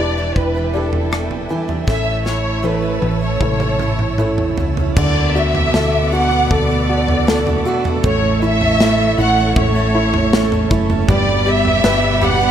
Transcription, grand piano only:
Already playing: E3
0.00 D4 E4 G4
0.74 D4 E4 G4
1.50 E3
1.88 A3
2.64 E4 A4 C#5
3.41 E4 A4 C#5
4.19 E4 A4 C#5
4.96 D3
5.35 F#4
5.74 A4
6.12 F#4
6.51 A4
6.89 F#4
7.28 A4
7.66 F#4
8.04 A3
8.42 E4
8.80 A3
9.18 E4
9.56 A3
9.95 E4
10.33 A3
10.71 E4
11.08 G3
11.46 G4
11.84 B4
12.22 G4

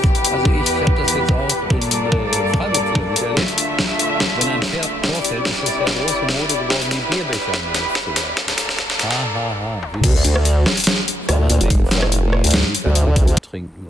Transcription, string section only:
Already playing: G4
0.04 E2 E3 B3 B4
1.70 G2 G3 A#3 A4 D5
3.37 D2 D3 A3 F4 E5
5.03 C2 C3 G3 E4 D5
6.70 E2 B2 G3 B4
8.37 G2 G3 A#3 D4 A4

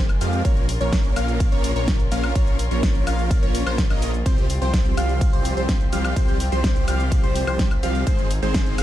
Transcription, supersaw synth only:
0.21 F3 G#3 C4 G4 F5
0.45 F3 A#3 C#4 A#4 C#5
0.81 F3 A#3 C#4 A#4 C#5
1.16 F3 A#3 C#4 A#4 F5
1.52 F3 A#3 C#4 A#4 C#5
1.76 F3 A#3 C#4 A#4 C#5
2.12 F3 A#3 C#4 A#4 F5
2.35 F3 A#3 C#4 A#4 C#5
2.71 F3 A#3 C#4 A#4 C#5
3.07 F3 A#3 C#4 A#4 F5
3.43 F3 A#3 C#4 A#4 C#5
3.66 F3 A#3 C#4 A#4 C5
3.90 F3 A#3 C#4 A#4 D#5
4.26 F3 G3 C4 G4 C5
4.62 F3 G3 C4 G4 C5
4.97 F3 G3 C4 G4 F5
5.33 F3 G3 C4 G4 C5
5.57 F3 G3 C4 G4 C5
5.93 F3 G3 C4 G4 F5
6.16 F3 G3 C4 G4 C5
6.52 F3 G3 C4 G4 C5
6.88 F3 G3 C4 G4 F5
7.23 F3 G3 C4 G4 C5
7.47 F3 G3 C4 G4 C5
7.83 F3 G3 C4 G4 F5
8.07 D#3 G#3 C4 G#4 C5
8.42 D#3 G#3 C4 G#4 C5
8.78 D#3 G#3 C4 G#4 F5

